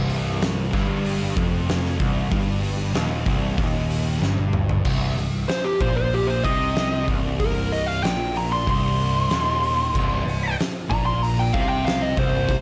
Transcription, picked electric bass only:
Already playing: C1
0.73 G1
1.37 F1
2.00 C1
2.32 G1
2.95 D#1
3.26 C1
3.58 D#1
4.20 G1
4.85 C1
5.15 C1
5.80 A#1
6.44 C2
7.08 C1
8.02 A#1
8.67 C1
9.29 D#1
9.95 C1
10.25 C1
10.90 A#1
11.54 C2
12.18 C1

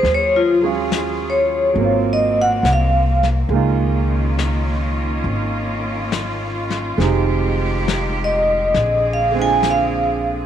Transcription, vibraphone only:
0.14 C#5
0.36 F4
1.30 C#5
2.13 D#5
2.42 F#5
2.73 F5
8.24 D#5
9.14 F5
9.42 G#5
9.70 F5

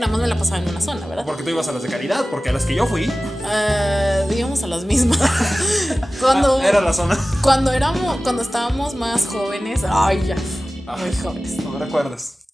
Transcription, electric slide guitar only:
Already playing: E5
2.19 B4
2.49 C5
2.81 C#5
3.10 E5
3.40 A4
3.70 A4
4.92 G#4
7.96 C4
8.11 E4
8.27 G4
8.40 A4
9.04 G4
9.32 G4
9.61 E4
10.07 F#4

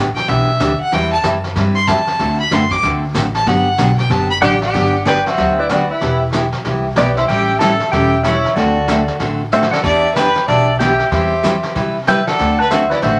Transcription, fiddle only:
0.15 G5
0.28 E5
0.80 F#5
0.93 G5
1.12 A5
1.75 C6
1.88 A5
2.40 B5
2.53 C6
2.71 D6
3.35 A5
3.47 F#5
3.98 G5
4.11 A5
4.30 B5
4.44 G4
4.64 G4
5.07 B4
5.26 F#4
5.59 E4
5.71 F#4
5.90 E4
6.96 G4
7.16 E4
7.28 G4
7.60 A4
7.92 G4
8.24 E4
8.55 F#4
9.52 F#4
9.72 A4
9.84 D5
10.15 B4
10.48 D5
10.79 G4
11.12 G4
12.08 B4
12.28 A4
12.61 B4
12.72 F#4
12.93 E4
13.04 F#4

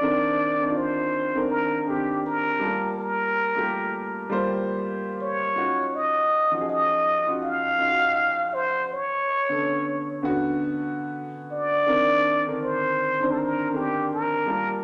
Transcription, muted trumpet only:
Already playing: D5
0.77 C5
1.50 A#4
1.88 G4
2.26 A#4
2.99 A#4
5.22 C#5
5.95 D#5
6.69 D#5
7.44 F5
8.54 C5
8.93 C#5
11.52 D5
12.64 C5
13.32 A4
13.38 A#4
13.76 G4
14.14 A#4

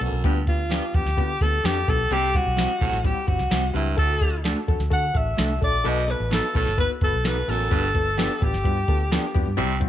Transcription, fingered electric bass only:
0.01 B1
0.12 B1
0.24 D2
0.95 E2
1.06 D2
1.17 D3
1.41 D2
1.64 F2
1.88 B1
2.11 C2
2.46 B1
2.81 C2
2.93 A1
3.28 G1
3.39 C2
3.51 C2
3.75 C#2
3.98 D2
4.68 E2
4.80 D2
4.91 D3
5.15 A1
5.38 C2
5.62 A#1
5.85 B1
6.20 A1
6.55 B1
6.67 G1
7.02 F#1
7.13 B1
7.48 A1
7.72 G1
8.42 A1
8.54 G1
8.65 G2
8.88 D2
9.35 F2
9.47 G2
9.58 C2

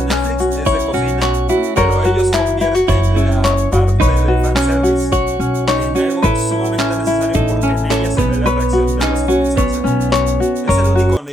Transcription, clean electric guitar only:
Already playing: C#4
0.66 E4
0.94 F#4
1.22 F#4
1.50 E4
1.76 F#4
2.88 E4
3.16 C#4
4.00 D#4
4.56 C#4
5.13 F#4
5.68 D#4
5.96 C#4
6.25 E4
6.79 E4
7.35 D#4
7.63 C#4
7.91 C#4
8.19 B3
9.03 D#4
9.28 C#4
9.57 B3
10.70 C#4

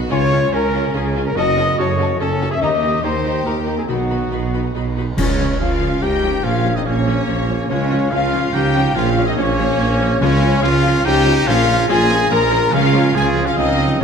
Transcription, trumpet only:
0.12 C#5
0.54 A#4
0.96 G#4
1.27 A#4
1.37 D#5
1.79 C#5
2.21 A4
2.51 E5
2.62 D#5
3.04 C5
3.46 A#4
3.78 G#4
3.89 F#4
5.17 C#4
5.61 F4
6.03 G4
6.44 F4
6.75 D#4
6.86 C#4
7.70 C#4
8.13 F4
8.55 G4
8.97 F4
9.28 D#4
9.37 C#4
10.21 C#4
10.63 F4
11.05 G4
11.47 F4
11.89 G#4
12.32 A#4
12.74 F4
13.15 G#4
13.47 F4
13.59 D#4

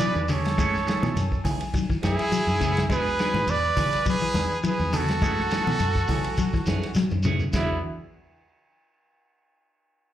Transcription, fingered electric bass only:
0.00 E3
0.15 E2
0.58 F#2
1.03 B2
1.16 F#2
2.03 F#2
2.32 F#3
2.47 F#2
2.90 E2
3.34 G#2
3.47 E2
4.34 E2
4.63 E3
4.79 E2
5.22 F#2
5.67 B2
5.80 F#2
6.67 F#2
6.96 F#3
7.11 F#2
7.53 E2

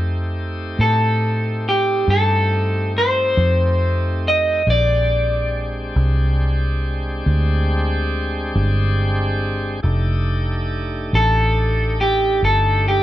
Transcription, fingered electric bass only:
Already playing: F2
0.79 A2
2.08 G2
3.37 F2
4.67 A#1
5.96 C2
7.26 D2
8.55 G1
9.84 F1
11.13 A1
12.43 G1

